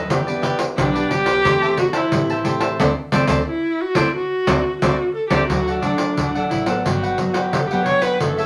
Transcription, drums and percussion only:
0, 0, Header, 1, 2, 480
1, 0, Start_track
1, 0, Tempo, 675676
1, 72, Time_signature, 4, 2, 24, 8
1, 6009, End_track
2, 0, Start_track
2, 0, Title_t, "Pandeiro"
2, 72, Note_on_c, 9, 54, 88
2, 143, Note_off_c, 9, 54, 0
2, 197, Note_on_c, 9, 54, 33
2, 268, Note_off_c, 9, 54, 0
2, 306, Note_on_c, 9, 54, 60
2, 377, Note_off_c, 9, 54, 0
2, 417, Note_on_c, 9, 54, 69
2, 488, Note_off_c, 9, 54, 0
2, 554, Note_on_c, 9, 54, 85
2, 625, Note_off_c, 9, 54, 0
2, 679, Note_on_c, 9, 54, 35
2, 750, Note_off_c, 9, 54, 0
2, 786, Note_on_c, 9, 54, 56
2, 858, Note_off_c, 9, 54, 0
2, 895, Note_on_c, 9, 54, 67
2, 966, Note_off_c, 9, 54, 0
2, 1031, Note_on_c, 9, 54, 77
2, 1102, Note_off_c, 9, 54, 0
2, 1158, Note_on_c, 9, 54, 36
2, 1229, Note_off_c, 9, 54, 0
2, 1261, Note_on_c, 9, 54, 61
2, 1332, Note_off_c, 9, 54, 0
2, 1372, Note_on_c, 9, 54, 67
2, 1444, Note_off_c, 9, 54, 0
2, 1505, Note_on_c, 9, 54, 78
2, 1576, Note_off_c, 9, 54, 0
2, 1631, Note_on_c, 9, 54, 35
2, 1702, Note_off_c, 9, 54, 0
2, 1739, Note_on_c, 9, 54, 60
2, 1810, Note_off_c, 9, 54, 0
2, 1851, Note_on_c, 9, 54, 71
2, 1922, Note_off_c, 9, 54, 0
2, 1987, Note_on_c, 9, 54, 103
2, 2058, Note_off_c, 9, 54, 0
2, 2217, Note_on_c, 9, 54, 99
2, 2288, Note_off_c, 9, 54, 0
2, 2326, Note_on_c, 9, 54, 98
2, 2397, Note_off_c, 9, 54, 0
2, 2806, Note_on_c, 9, 54, 92
2, 2877, Note_off_c, 9, 54, 0
2, 3177, Note_on_c, 9, 54, 103
2, 3248, Note_off_c, 9, 54, 0
2, 3425, Note_on_c, 9, 54, 101
2, 3496, Note_off_c, 9, 54, 0
2, 3769, Note_on_c, 9, 54, 99
2, 3840, Note_off_c, 9, 54, 0
2, 3905, Note_on_c, 9, 54, 77
2, 3976, Note_off_c, 9, 54, 0
2, 4033, Note_on_c, 9, 54, 33
2, 4104, Note_off_c, 9, 54, 0
2, 4139, Note_on_c, 9, 54, 54
2, 4210, Note_off_c, 9, 54, 0
2, 4249, Note_on_c, 9, 54, 65
2, 4320, Note_off_c, 9, 54, 0
2, 4387, Note_on_c, 9, 54, 75
2, 4458, Note_off_c, 9, 54, 0
2, 4514, Note_on_c, 9, 54, 33
2, 4585, Note_off_c, 9, 54, 0
2, 4625, Note_on_c, 9, 54, 53
2, 4696, Note_off_c, 9, 54, 0
2, 4734, Note_on_c, 9, 54, 64
2, 4805, Note_off_c, 9, 54, 0
2, 4871, Note_on_c, 9, 54, 79
2, 4942, Note_off_c, 9, 54, 0
2, 4998, Note_on_c, 9, 54, 32
2, 5069, Note_off_c, 9, 54, 0
2, 5101, Note_on_c, 9, 54, 57
2, 5172, Note_off_c, 9, 54, 0
2, 5216, Note_on_c, 9, 54, 64
2, 5287, Note_off_c, 9, 54, 0
2, 5350, Note_on_c, 9, 54, 77
2, 5421, Note_off_c, 9, 54, 0
2, 5476, Note_on_c, 9, 54, 32
2, 5547, Note_off_c, 9, 54, 0
2, 5582, Note_on_c, 9, 54, 54
2, 5653, Note_off_c, 9, 54, 0
2, 5695, Note_on_c, 9, 54, 61
2, 5766, Note_off_c, 9, 54, 0
2, 5828, Note_on_c, 9, 54, 80
2, 5899, Note_off_c, 9, 54, 0
2, 5956, Note_on_c, 9, 54, 33
2, 6009, Note_off_c, 9, 54, 0
2, 6009, End_track
0, 0, End_of_file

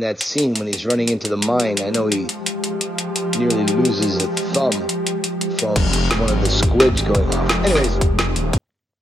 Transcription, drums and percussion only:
0, 0, Header, 1, 2, 480
1, 0, Start_track
1, 0, Key_signature, -4, "minor"
1, 0, Tempo, 346821
1, 291, Time_signature, 4, 2, 24, 8
1, 11875, End_track
2, 0, Start_track
2, 0, Title_t, "Drums"
2, 289, Note_on_c, 9, 42, 80
2, 427, Note_off_c, 9, 42, 0
2, 529, Note_on_c, 9, 42, 91
2, 668, Note_off_c, 9, 42, 0
2, 769, Note_on_c, 9, 42, 80
2, 907, Note_off_c, 9, 42, 0
2, 1010, Note_on_c, 9, 42, 94
2, 1148, Note_off_c, 9, 42, 0
2, 1250, Note_on_c, 9, 42, 78
2, 1388, Note_off_c, 9, 42, 0
2, 1488, Note_on_c, 9, 42, 91
2, 1626, Note_off_c, 9, 42, 0
2, 1730, Note_on_c, 9, 42, 77
2, 1868, Note_off_c, 9, 42, 0
2, 1969, Note_on_c, 9, 42, 96
2, 2108, Note_off_c, 9, 42, 0
2, 2210, Note_on_c, 9, 42, 83
2, 2348, Note_off_c, 9, 42, 0
2, 2451, Note_on_c, 9, 42, 97
2, 2589, Note_off_c, 9, 42, 0
2, 2691, Note_on_c, 9, 42, 80
2, 2829, Note_off_c, 9, 42, 0
2, 2930, Note_on_c, 9, 42, 90
2, 3069, Note_off_c, 9, 42, 0
2, 3170, Note_on_c, 9, 42, 76
2, 3308, Note_off_c, 9, 42, 0
2, 3410, Note_on_c, 9, 42, 90
2, 3548, Note_off_c, 9, 42, 0
2, 3649, Note_on_c, 9, 42, 79
2, 3788, Note_off_c, 9, 42, 0
2, 3889, Note_on_c, 9, 42, 96
2, 4028, Note_off_c, 9, 42, 0
2, 4130, Note_on_c, 9, 42, 79
2, 4269, Note_off_c, 9, 42, 0
2, 4370, Note_on_c, 9, 42, 94
2, 4508, Note_off_c, 9, 42, 0
2, 4610, Note_on_c, 9, 42, 82
2, 4749, Note_off_c, 9, 42, 0
2, 4850, Note_on_c, 9, 42, 91
2, 4988, Note_off_c, 9, 42, 0
2, 5089, Note_on_c, 9, 42, 77
2, 5228, Note_off_c, 9, 42, 0
2, 5330, Note_on_c, 9, 42, 90
2, 5469, Note_off_c, 9, 42, 0
2, 5570, Note_on_c, 9, 42, 77
2, 5709, Note_off_c, 9, 42, 0
2, 5810, Note_on_c, 9, 42, 93
2, 5948, Note_off_c, 9, 42, 0
2, 6050, Note_on_c, 9, 42, 78
2, 6188, Note_off_c, 9, 42, 0
2, 6290, Note_on_c, 9, 42, 88
2, 6428, Note_off_c, 9, 42, 0
2, 6530, Note_on_c, 9, 42, 78
2, 6668, Note_off_c, 9, 42, 0
2, 6770, Note_on_c, 9, 42, 88
2, 6909, Note_off_c, 9, 42, 0
2, 7011, Note_on_c, 9, 42, 75
2, 7149, Note_off_c, 9, 42, 0
2, 7250, Note_on_c, 9, 42, 87
2, 7388, Note_off_c, 9, 42, 0
2, 7491, Note_on_c, 9, 42, 74
2, 7630, Note_off_c, 9, 42, 0
2, 7732, Note_on_c, 9, 42, 93
2, 7870, Note_off_c, 9, 42, 0
2, 7970, Note_on_c, 9, 36, 122
2, 7971, Note_on_c, 9, 42, 86
2, 7971, Note_on_c, 9, 49, 110
2, 8109, Note_off_c, 9, 36, 0
2, 8110, Note_off_c, 9, 42, 0
2, 8110, Note_off_c, 9, 49, 0
2, 8212, Note_on_c, 9, 42, 101
2, 8351, Note_off_c, 9, 42, 0
2, 8452, Note_on_c, 9, 38, 119
2, 8452, Note_on_c, 9, 42, 86
2, 8590, Note_off_c, 9, 38, 0
2, 8590, Note_off_c, 9, 42, 0
2, 8692, Note_on_c, 9, 42, 97
2, 8830, Note_off_c, 9, 42, 0
2, 8932, Note_on_c, 9, 42, 83
2, 9071, Note_off_c, 9, 42, 0
2, 9170, Note_on_c, 9, 36, 111
2, 9172, Note_on_c, 9, 42, 96
2, 9309, Note_off_c, 9, 36, 0
2, 9311, Note_off_c, 9, 42, 0
2, 9412, Note_on_c, 9, 38, 120
2, 9412, Note_on_c, 9, 42, 84
2, 9530, Note_on_c, 9, 36, 62
2, 9550, Note_off_c, 9, 38, 0
2, 9550, Note_off_c, 9, 42, 0
2, 9651, Note_on_c, 9, 42, 98
2, 9669, Note_off_c, 9, 36, 0
2, 9790, Note_off_c, 9, 42, 0
2, 9890, Note_on_c, 9, 36, 125
2, 9891, Note_on_c, 9, 42, 85
2, 10029, Note_off_c, 9, 36, 0
2, 10030, Note_off_c, 9, 42, 0
2, 10132, Note_on_c, 9, 42, 99
2, 10270, Note_off_c, 9, 42, 0
2, 10372, Note_on_c, 9, 38, 127
2, 10372, Note_on_c, 9, 42, 85
2, 10511, Note_off_c, 9, 38, 0
2, 10511, Note_off_c, 9, 42, 0
2, 10612, Note_on_c, 9, 46, 79
2, 10732, Note_on_c, 9, 38, 37
2, 10750, Note_off_c, 9, 46, 0
2, 10852, Note_on_c, 9, 42, 81
2, 10870, Note_off_c, 9, 38, 0
2, 10990, Note_off_c, 9, 42, 0
2, 11090, Note_on_c, 9, 36, 116
2, 11092, Note_on_c, 9, 42, 93
2, 11229, Note_off_c, 9, 36, 0
2, 11230, Note_off_c, 9, 42, 0
2, 11331, Note_on_c, 9, 38, 123
2, 11331, Note_on_c, 9, 42, 81
2, 11469, Note_off_c, 9, 38, 0
2, 11469, Note_off_c, 9, 42, 0
2, 11571, Note_on_c, 9, 42, 98
2, 11709, Note_off_c, 9, 42, 0
2, 11810, Note_on_c, 9, 36, 127
2, 11810, Note_on_c, 9, 42, 84
2, 11875, Note_off_c, 9, 36, 0
2, 11875, Note_off_c, 9, 42, 0
2, 11875, End_track
0, 0, End_of_file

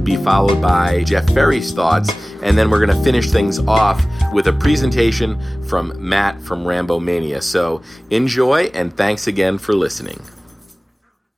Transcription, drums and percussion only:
0, 0, Header, 1, 2, 480
1, 0, Start_track
1, 0, Key_signature, -3, "minor"
1, 0, Tempo, 795756
1, 771, Time_signature, 4, 2, 24, 8
1, 1260, Tempo, 839161
1, 2220, Tempo, 891530
1, 6087, End_track
2, 0, Start_track
2, 0, Title_t, "Drums"
2, 60, Note_on_c, 9, 42, 52
2, 121, Note_off_c, 9, 42, 0
2, 182, Note_on_c, 9, 42, 35
2, 242, Note_off_c, 9, 42, 0
2, 288, Note_on_c, 9, 42, 70
2, 293, Note_on_c, 9, 37, 94
2, 348, Note_off_c, 9, 42, 0
2, 354, Note_off_c, 9, 37, 0
2, 415, Note_on_c, 9, 36, 78
2, 422, Note_on_c, 9, 42, 30
2, 475, Note_off_c, 9, 36, 0
2, 483, Note_off_c, 9, 42, 0
2, 524, Note_on_c, 9, 42, 57
2, 585, Note_off_c, 9, 42, 0
2, 659, Note_on_c, 9, 42, 40
2, 719, Note_off_c, 9, 42, 0
2, 770, Note_on_c, 9, 36, 95
2, 771, Note_on_c, 9, 42, 75
2, 831, Note_off_c, 9, 36, 0
2, 831, Note_off_c, 9, 42, 0
2, 913, Note_on_c, 9, 37, 29
2, 913, Note_on_c, 9, 42, 29
2, 973, Note_off_c, 9, 42, 0
2, 974, Note_off_c, 9, 37, 0
2, 1014, Note_on_c, 9, 42, 58
2, 1074, Note_off_c, 9, 42, 0
2, 1148, Note_on_c, 9, 42, 37
2, 1208, Note_off_c, 9, 42, 0
2, 1258, Note_on_c, 9, 37, 96
2, 1262, Note_on_c, 9, 42, 67
2, 1315, Note_off_c, 9, 37, 0
2, 1319, Note_off_c, 9, 42, 0
2, 1495, Note_on_c, 9, 36, 67
2, 1502, Note_on_c, 9, 42, 64
2, 1553, Note_off_c, 9, 36, 0
2, 1559, Note_off_c, 9, 42, 0
2, 1622, Note_on_c, 9, 42, 37
2, 1633, Note_on_c, 9, 37, 31
2, 1679, Note_off_c, 9, 42, 0
2, 1690, Note_off_c, 9, 37, 0
2, 1733, Note_on_c, 9, 36, 77
2, 1736, Note_on_c, 9, 42, 66
2, 1791, Note_off_c, 9, 36, 0
2, 1793, Note_off_c, 9, 42, 0
2, 1862, Note_on_c, 9, 42, 28
2, 1919, Note_off_c, 9, 42, 0
2, 1967, Note_on_c, 9, 36, 68
2, 1976, Note_on_c, 9, 42, 49
2, 2024, Note_off_c, 9, 36, 0
2, 2033, Note_off_c, 9, 42, 0
2, 2104, Note_on_c, 9, 42, 35
2, 2161, Note_off_c, 9, 42, 0
2, 2215, Note_on_c, 9, 42, 66
2, 2220, Note_on_c, 9, 37, 96
2, 2269, Note_off_c, 9, 42, 0
2, 2274, Note_off_c, 9, 37, 0
2, 2341, Note_on_c, 9, 36, 72
2, 2348, Note_on_c, 9, 42, 29
2, 2394, Note_off_c, 9, 36, 0
2, 2401, Note_off_c, 9, 42, 0
2, 2449, Note_on_c, 9, 42, 53
2, 2459, Note_on_c, 9, 36, 71
2, 2503, Note_off_c, 9, 42, 0
2, 2512, Note_off_c, 9, 36, 0
2, 2585, Note_on_c, 9, 42, 40
2, 2638, Note_off_c, 9, 42, 0
2, 2692, Note_on_c, 9, 36, 82
2, 2693, Note_on_c, 9, 43, 85
2, 2746, Note_off_c, 9, 36, 0
2, 2747, Note_off_c, 9, 43, 0
2, 6087, End_track
0, 0, End_of_file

